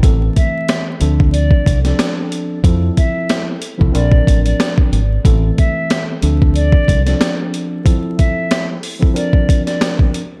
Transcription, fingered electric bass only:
X:1
M:4/4
L:1/16
Q:"Swing 16ths" 1/4=92
K:Am
V:1 name="Fingered electric bass" clef=bass
A,,,2 z4 D,,4 C,,2 z4 | F,,2 z4 z C,, _B,,,2 A,,,2 z2 ^G,,,2 | A,,,2 z4 D,,4 C,,2 z4 | z16 |]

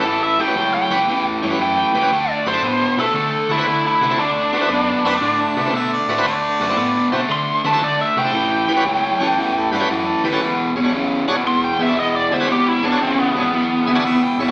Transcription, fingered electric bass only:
X:1
M:4/4
L:1/8
Q:"Swing" 1/4=116
K:Amix
V:1 name="Fingered electric bass" clef=bass
A,,,2 C,, C,, E,, G,, F,, C,, | D,, F,, A,, B,, D, D, D, =C, | D,,2 F,, F,, A,, =C, B,, A,, | D,, F,, A,, B,, D, D, D, =C, |
A,,,2 C,, C,, E,, G,, F,, D,, | E,,, ^G,,, B,,, C,, E,, E,, E,, D,, | E,,,2 ^G,,, G,,, B,,, D,, C,, G,,, |]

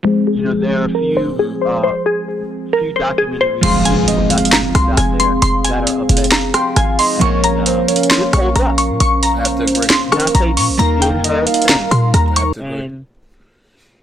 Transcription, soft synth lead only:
X:1
M:4/4
L:1/8
Q:1/4=134
K:Fm
V:1 name="Soft synth lead"
z8 | z8 | f2 e f3 z2 | z4 z g f e |
d2 c d3 z2 | z4 z B z2 | f2 e f3 z2 |]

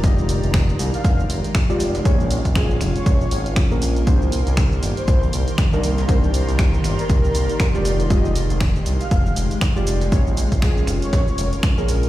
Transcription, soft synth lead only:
X:1
M:4/4
L:1/16
Q:"Swing 16ths" 1/4=119
K:Fdor
V:1 name="Soft synth lead"
z6 z f3 z6 | z4 A z2 _d4 z4 z | z6 z c3 z4 z B | z6 z B6 z3 |
z6 z f3 z6 | z4 A z2 _d4 z4 z |]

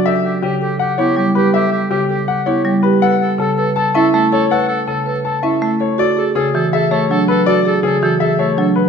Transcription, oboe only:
X:1
M:4/4
L:1/8
Q:1/4=162
K:F#phr
V:1 name="Oboe"
G G G G G G G G | G G G G G G G z | A A A A A A A A | A A A A A A A z |
[K:Bdor] A A A A A A A A | A A A A A A A z |]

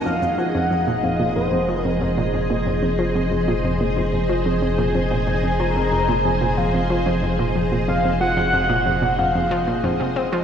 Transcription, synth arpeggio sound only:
X:1
M:4/4
L:1/16
Q:1/4=92
K:Fphr
V:1 name="Synth arpeggio sound" clef=bass
F,, F,, F, F,, F,, B,, F,, B,, F,, F,, F, F,, F,, B,, F,, B,, | F,, F,, F, F,, F,, B,, F,, B,, F,, F,, F, F,, F,, B,, F,, B,, | F,, F,, F, F,, F,, B,, F,, B,, F,, F,, F, F,, F,, B,, F,, B,, | F,, F,, F, F,, F,, B,, F,, B,, F,, F,, F, B,, F,, C, C F, |]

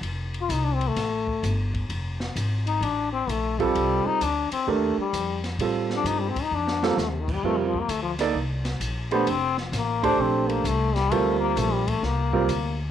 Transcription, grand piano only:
X:1
M:4/4
L:1/8
Q:"Swing" 1/4=130
K:Fmix
V:1 name="Grand piano"
z8 | z6 z [G,CFA]- | [G,CFA]2 z2 [A,DGB] z3 | [G,CFA]3 z2 [G,CFA] z2 |
[G,CFB] z2 [B,EAd] z3 [A,DGc] | z3 [A,DGc]3 z2 | [G,CFB]3 z2 [G,CFB] z2 |]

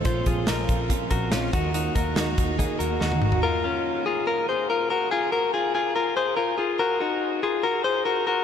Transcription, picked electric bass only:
X:1
M:4/4
L:1/16
Q:1/4=143
K:Bbm
V:1 name="Picked electric bass" clef=bass
B,,,2 B,,,2 B,,,2 B,,,3 z B,,,2 B,,,2 E,,2- | E,,2 E,,2 E,,2 E,,3 z E,,2 E,,2 A,,,2 | z16 | z16 |
z16 |]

